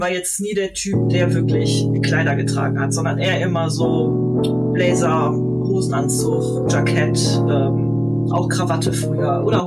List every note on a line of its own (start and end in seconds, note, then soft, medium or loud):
0.93 1.37 A#2 loud
0.93 1.37 D#3 medium
0.93 1.38 G#3 medium
0.93 1.38 C#4 medium
0.93 1.39 F#4 loud
1.49 2.61 A#2 medium
1.49 2.61 D#3 medium
1.49 2.62 G#3 medium
1.49 2.62 C#4 medium
1.53 2.63 G#4 medium
3.80 4.23 B2 loud
3.80 4.24 E3 medium
3.80 4.24 A3 medium
3.80 4.25 D4 medium
3.84 4.25 F#4 loud
4.35 4.77 B2 medium
4.35 4.77 E3 medium
4.35 4.78 A3 medium
4.35 4.78 D4 medium
4.35 4.79 A4 medium
4.87 5.46 B2 medium
4.87 5.47 E3 medium
4.87 5.47 A3 medium
4.87 5.48 D4 medium
4.87 5.48 F#4 medium
5.96 6.16 C4 medium
5.96 6.16 F#4 medium
6.19 6.32 E4 medium
6.19 6.31 A4 medium
6.32 6.52 F#4 medium
6.32 6.52 B4 medium
6.56 6.88 F#4 soft
6.56 6.88 C5 soft
6.65 7.09 A#2 medium
6.65 7.09 D#3 medium
6.65 7.10 G#3 medium
6.65 7.10 C#4 medium
6.69 7.11 F4 loud
7.23 8.34 A#2 medium
7.23 8.34 D#3 medium
7.23 8.35 G#3 medium
7.23 8.35 C#4 medium
7.27 7.31 D#4 medium
7.34 8.39 F4 medium
9.03 9.16 A#4 soft
9.03 9.16 D#5 soft
9.18 9.38 F4 medium
9.18 9.38 C5 medium
9.41 9.60 D#4 soft
9.41 9.60 G#4 soft
9.52 9.60 A#2 loud
9.52 9.60 D#3 medium
9.52 9.60 G#3 medium
9.52 9.60 C#4 medium
9.56 9.60 F#4 loud